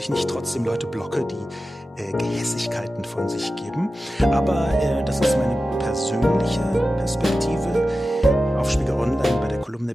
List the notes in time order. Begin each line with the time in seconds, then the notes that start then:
Already playing: F#3 D#4 G#4 C5
0.11 F#1 F#2 F#3 F4 G#4 A#4
0.66 A#4
1.12 F#3 F4 G#4 A#4
2.13 A#1 A#2 F3 D4 G#4 A#4
2.66 D5
3.17 F3 D4 G#4 A#4 F5
3.43 G5
3.69 G#5
4.20 C#2 C#3 D#3 G3 A#3 C#4 D#4 G4 A#4 F5, kick, closed hi-hat
4.49 C#4
4.71 D#5, kick, closed hi-hat
5.21 G3 C#4 D#4 C5, snare, closed hi-hat
5.71 G4, closed hi-hat
6.22 A#1 G3 C#4 D#4 A#4, kick, closed hi-hat
6.72 A#1 C5, closed hi-hat
7.23 G3 C#4 D#4 G4, snare, closed hi-hat
7.72 A#4, closed hi-hat
8.23 C#2 G#3 C#4 D#4 F4 C5 D#5, kick, closed hi-hat
8.74 kick, closed hi-hat
9.23 G#3 D#4 F4 C5 F5, snare, closed hi-hat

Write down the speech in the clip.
ich nicht trotzdem Leute blocke, die äh, Gehässigkeiten von sich geben. Aber äh, das ist meine persönliche Perspektive. Auf Spiegel Online bei der Kolumne